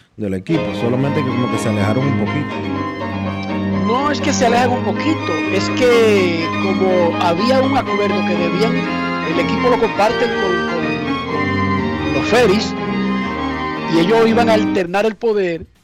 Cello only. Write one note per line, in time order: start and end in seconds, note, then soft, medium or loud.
0.54 0.59 F3 medium
0.67 0.78 G3 medium
0.79 1.03 G#3 medium
1.04 1.18 A#3 medium
1.16 1.30 C4 medium
1.29 1.67 C#4 medium
1.65 1.77 D#4 medium
1.77 2.03 C#4 medium
2.02 2.25 C4 medium
2.26 2.52 C4 medium
2.50 2.63 A#3 medium
2.64 2.77 C#4 medium
2.75 3.00 C4 medium
3.01 3.05 A#3 medium
3.12 3.17 G#3 medium
3.26 3.34 G3 medium
3.49 3.57 A#3 medium
3.75 3.83 C4 medium
3.99 4.25 A#3 medium
4.24 4.46 G3 medium
4.47 4.52 G3 loud
4.61 4.65 G#3 medium
4.72 4.96 A#3 medium
4.95 5.06 C4 loud
5.07 5.12 C#4 medium
5.19 5.55 D#4 loud
5.55 5.69 F4 loud
5.68 5.93 D#4 medium
5.91 6.16 C#4 medium
6.16 6.40 C#4 medium
6.41 6.46 C4 loud
6.53 6.58 D#4 medium
6.65 6.90 C#4 medium
6.89 7.02 C4 medium
7.01 7.12 A#3 medium
7.13 7.21 G#3 medium
7.36 7.64 C4 loud
7.62 7.86 C#4 medium
7.86 7.94 C4 loud
8.11 8.37 G#3 loud
8.36 8.72 C#4 loud
8.73 8.87 D#4 loud
8.85 9.23 F4 loud
9.22 9.35 D#4 loud
9.34 9.60 C#4 loud
9.58 9.72 C4 loud
9.70 9.85 C#4 medium
9.83 9.94 D#4 loud
9.95 10.00 F4 medium
10.07 10.21 G4 loud
10.19 10.33 G#4 loud
10.31 10.68 G4 loud
10.68 10.73 F4 medium
10.82 10.90 D#4 loud
11.07 11.15 C#4 loud
11.30 11.78 C4 loud
11.79 11.87 A#3 medium
12.03 12.29 D#4 medium
12.28 12.39 D#3 loud
12.40 12.52 F3 medium
12.52 12.60 G3 medium
12.77 12.90 G#3 loud
12.89 13.01 A#3 medium
13.02 13.37 C4 medium
13.37 13.51 C#4 medium
13.50 13.78 C4 medium
13.76 14.15 A#3 medium
14.14 14.26 G3 medium
14.27 14.76 G3 medium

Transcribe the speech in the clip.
del equipo, solamente que como que se alejaron un poquito. No es que se alejan un poquito, es que como había un acuerdo que debían, el equipo lo comparten con, con- con los Ferris y ellos iban a alternar el poder